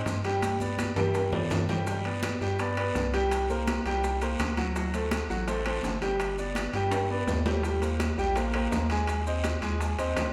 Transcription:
Already playing: C4 C5 D#5
0.06 G2, high bongo, low bongo, high conga, short guiro, maracas
0.24 G3 G4 G5, high bongo, high timbale, short guiro, maracas
0.42 high bongo, high conga, high timbale, long guiro, maracas
0.60 B3 B4 D5, high bongo, high conga, maracas
0.78 high bongo, high conga, high timbale, short guiro, maracas
0.96 G2 G3 G4 G5, low conga, high timbale, short guiro, maracas
1.15 high bongo, high timbale, long guiro, maracas
1.32 F2 B3 B4 D5, high bongo, low conga, low timbale
1.50 G2, high bongo, low bongo, low conga, low timbale, short guiro, maracas
1.69 G3 G4 G5, high bongo, low conga, low timbale, short guiro, maracas
1.87 G3 G4 G5, high bongo, high conga, long guiro, maracas
2.05 B3 B4 D5, high conga, high timbale
2.23 high bongo, high conga, high timbale, short guiro, maracas
2.41 G2 G3 G4 G5, high bongo, high conga, short guiro, maracas
2.59 B3 B4 D5, high bongo, high conga, high timbale, long guiro, maracas
2.77 B3 B4 D5, high bongo, high conga, high timbale
2.95 C2, high bongo, low bongo, high conga, short guiro, maracas
3.14 G3 G4 G5, high bongo, high timbale, short guiro, maracas
3.31 high bongo, high conga, high timbale, long guiro, maracas
3.49 A#3 A#4 C5, high bongo, high conga, maracas
3.67 high bongo, high conga, high timbale, short guiro, maracas
3.85 C2 G3 G4 G5, high conga, high timbale, short guiro, maracas
4.04 high bongo, high conga, long guiro, maracas
4.21 A#3 A#4 C5, high bongo, high conga, high timbale, maracas
4.39 D2, high bongo, low bongo, high conga, high timbale, short guiro, maracas
4.57 F#3 F#4 F#5, high bongo, high conga, high timbale, short guiro, maracas
4.76 F#3 F#4 F#5, high bongo, high conga, long guiro, maracas
4.94 A3 A4 C5, high conga, high timbale, maracas
5.11 high bongo, high conga, high timbale, short guiro, maracas
5.29 A1 F#3 F#4 F#5, high bongo, high conga, short guiro, maracas
5.47 A3 A4 C5, high bongo, high conga, high timbale, long guiro, maracas
5.66 A3 A4 C5, high bongo, high conga, high timbale
5.83 G1, high bongo, low bongo, high conga, short guiro, maracas
6.02 G3 G4 G5, high bongo, high timbale, short guiro, maracas
6.20 high bongo, high conga, high timbale, long guiro, maracas
6.38 B3 B4 D5, high bongo, high conga, maracas
6.55 high bongo, high conga, high timbale, short guiro, maracas
6.73 G2 G3 G4 G5, high conga, high timbale, short guiro, maracas
6.91 high bongo, high timbale, long guiro, maracas
7.10 B3 B4 D5, high bongo, high conga
7.27 D#2, high bongo, low bongo, high conga, low timbale, short guiro, maracas
7.45 G3 G4 G5, high bongo, high conga, low timbale, short guiro, maracas
7.63 G3 G4 G5, high bongo, high conga, long guiro, maracas
7.82 A#3 A#4 C5, high conga, high timbale, maracas
8.00 high bongo, high conga, high timbale, short guiro, maracas
8.18 A#1 G3 G4 G5, high bongo, high conga, short guiro, maracas
8.36 A#3 A#4 C5, high bongo, high conga, high timbale, long guiro, maracas
8.54 A#3 A#4 C5, high bongo, high conga, high timbale
8.71 D#2, high bongo, low bongo, high conga, low timbale, short guiro, maracas
8.90 G#3 G#4 G#5, high bongo, high timbale, short guiro, maracas
9.07 high bongo, high conga, high timbale, long guiro, maracas
9.26 C4 C5 D#5, high bongo, high conga, maracas
9.44 high bongo, high conga, high timbale, short guiro, maracas
9.62 D#2 G#3 G#4 G#5, high conga, high timbale, short guiro, maracas
9.80 high bongo, high conga, long guiro, maracas
9.98 D#2 C4 C5 D#5, high bongo, high conga, high timbale, maracas
10.16 D2, high bongo, low bongo, high conga, high timbale, low timbale, short guiro, maracas

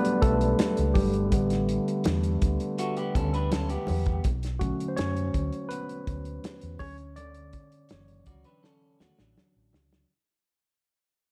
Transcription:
Already playing: D3 F#3 G3 A3 B3 D4 F#4 G4 B4 D5
0.05 closed hi-hat
0.22 B1 A3 A4, kick, closed hi-hat, muted conga
0.41 closed hi-hat
0.59 snare, closed hi-hat, high conga
0.77 C#2, closed hi-hat
0.94 G1 G3 G4, kick, open hi-hat, high conga
1.14 closed hi-hat
1.32 A1 D3 G3 A3 B3, kick, closed hi-hat, muted conga
1.50 snare, closed hi-hat
1.69 closed hi-hat
1.88 closed hi-hat
2.04 E2, snare, closed hi-hat, high conga
2.23 closed hi-hat
2.42 D2, kick, closed hi-hat
2.60 closed hi-hat
2.78 A3 F#4, closed hi-hat
2.97 B3 G4, closed hi-hat
3.15 D2 C#4 A4, kick, closed hi-hat, muted conga, low conga
3.34 D4 B4, closed hi-hat
3.52 C#4 A4, snare, closed hi-hat, high conga
3.69 B3 G4, closed hi-hat
3.87 E2, open hi-hat, high conga
4.06 kick, closed hi-hat
4.24 B1, kick, closed hi-hat, muted conga
4.43 snare, closed hi-hat
4.59 D3 F#3 A3 C#4 F#4, kick, closed hi-hat
4.80 closed hi-hat
4.88 C5
4.96 F#2 C#4 C#5, snare, closed hi-hat, high conga
5.17 closed hi-hat
5.34 D2, kick, closed hi-hat
5.52 closed hi-hat
5.69 B3 B4, closed hi-hat
5.89 closed hi-hat
6.07 D2, kick, closed hi-hat, muted conga
6.25 closed hi-hat
6.44 snare, closed hi-hat, high conga
6.61 E2, closed hi-hat
6.79 D2 C#4 C#5, kick, open hi-hat, high conga
6.98 closed hi-hat
7.16 D3 D5, closed hi-hat, muted conga
7.34 closed hi-hat
7.53 kick, closed hi-hat
7.72 closed hi-hat
7.89 F#1 E3 F#3 C#5, snare, closed hi-hat, high conga
8.08 closed hi-hat
8.26 C#2 F#4 D5, kick, closed hi-hat
8.44 D4 B4, closed hi-hat
8.63 C#4 A4, snare
9.00 A3 F#4, muted fingered electric bass stroke, snare, muted conga, low conga
9.19 A1 F#3 D4, snare
9.37 snare, high conga
9.56 A1
9.73 C#2, snare, high conga
9.93 snare

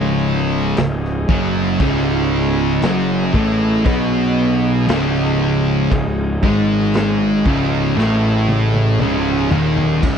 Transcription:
Already playing: C#1 C#2 C#3 C#4 G#4 D#5
0.77 C#1 C#2, snare, crash
1.05 snare
1.29 F#1 F#2 F#3, kick
1.79 C#1 C#2 C#3, kick, crash
2.81 F#1 F#2 F#3, snare, crash
3.33 A1 A2 A3, kick
3.85 B1 B2 B3, kick, crash
4.88 C#1 C#2 C#3, snare, crash
5.16 snare
5.91 C#1 C#2, kick, crash
6.43 G#1 G#2 G#3, kick
6.94 snare, crash
7.46 C#1 C#2 C#3, kick
7.97 A1 A2 A3, snare
8.48 high tom
8.74 high tom
8.99 C#1 C#2 C#3, mid tom
9.51 D#1 D#2 D#3, floor tom
9.77 floor tom
10.02 C#1 C#2 C#3 C#4 G#4 E5, kick, crash

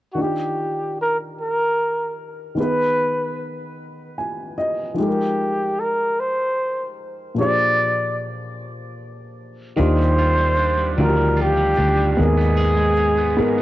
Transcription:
0.13 D#3 D4 F#4
0.20 F4 G4
1.01 A#4
1.41 A#4
2.55 D#3 B3
2.60 G#4 B4
4.18 G#5
4.58 D#5
4.94 F3 D#4 G4
5.00 G#3 G4 A4
5.08 A#4
5.80 A#4
6.20 C5
7.35 A#2 F3 D4
7.39 G4 G#4 C5 D5
9.76 D#2 D#3 D4 F4 G4
9.81 C5
9.97 G3
10.18 F4
10.38 G3
10.57 D4
10.77 G3
10.97 D2 D#3 F3 D4 F4 F#4
11.01 A#4
11.07 G4
11.17 G3
11.37 F4
11.42 G4
11.57 G3
11.77 D2 D4
11.97 G3
12.13 G4
12.17 D#2 G#2 B3 G#4 A#4
12.22 G#4
12.37 B3
12.57 G#4
12.77 G#3
12.97 D#4
13.17 B3
13.37 G#2 B3 G#4 A#4, muted picked electric bass stroke
13.58 B3

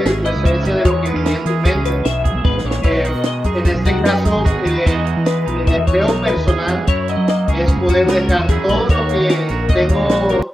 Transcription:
Already playing: G#2 E3 C#4 E4
0.05 G#1 G#4, snare, closed hi-hat
0.25 E4 D#5, closed hi-hat
0.36 C#2
0.44 C#3 E5, kick, closed hi-hat
0.63 G#1 D#3, closed hi-hat
0.84 E2 G#3 C#5, kick, closed hi-hat
1.05 B3 B4, closed hi-hat
1.15 E2 C#4
1.25 E3 A#4, snare, closed hi-hat
1.45 E3 G#4, snare, closed hi-hat
1.65 C#4 G#4, kick, closed hi-hat
1.75 C#2
1.85 B2 B4, closed hi-hat
2.05 B1 E5, snare, closed hi-hat
2.24 G#4, kick, closed hi-hat
2.35 B1
2.44 G#1 G#2 B4, kick, high tom
2.58 snare
2.64 A#1 A#2 C#5
2.71 snare
2.83 B1 B2 E4 C#5, kick, closed hi-hat
2.92 F#4
3.04 D#3 D#5, closed hi-hat
3.15 B2
3.23 G#3 D#5, snare, closed hi-hat
3.44 F#2 D#4 G#4, kick, closed hi-hat
3.64 F#2, kick, snare, closed hi-hat
3.74 B1
3.85 D#3 F#4, kick, closed hi-hat
4.05 F#2 D#4 B4, snare, closed hi-hat
4.25 D#3 G#4, kick, snare, closed hi-hat
4.35 G#1
4.44 B2 F#4 G#4, kick, snare, closed hi-hat
4.65 D#2 D#3 B4, closed hi-hat
4.84 E2 E3 G#3 D#4 F#4 D#5, kick, closed hi-hat
5.04 E3, closed hi-hat
5.16 E3
5.26 G#3 B4, snare, closed hi-hat
5.46 B1 D#4, closed hi-hat
5.67 B2 E5, kick, closed hi-hat
5.78 E2
5.87 E3 C#5, kick, closed hi-hat
6.07 B1 D#4, snare, closed hi-hat
6.27 E3 B4, closed hi-hat
6.37 D#2
6.47 E2 G#4, kick, closed hi-hat
6.67 F2 E3, closed hi-hat
6.87 F#2 E4 C#5, kick, closed hi-hat
7.08 F#3 D#5, closed hi-hat
7.17 F#3
7.28 A#3 D#5, snare, closed hi-hat
7.48 C#2 C#4 G#4, kick, closed hi-hat
7.68 C#3, kick, closed hi-hat
7.77 F#2
7.88 F#3 F#4, kick, closed hi-hat
8.07 C#2 B3 A#4, snare, closed hi-hat
8.18 C#4
8.29 F#3 F#4, kick, closed hi-hat
8.38 E2
8.49 F#2 E4 G#4, kick, snare, closed hi-hat
8.68 A#1 F#3 B4, closed hi-hat
8.89 D#2 D#3 F#4 C#5, kick, closed hi-hat
9.09 A#3, closed hi-hat
9.19 D#3
9.29 C#4 A#4, snare, closed hi-hat
9.49 A#1 F#4, closed hi-hat
9.69 A#2 D#5, kick, closed hi-hat
9.80 D#2
9.89 A#3 C#5, kick, closed hi-hat
10.09 A#1 F#4, snare, closed hi-hat
10.29 A#3 A#4, closed hi-hat
10.39 C#2

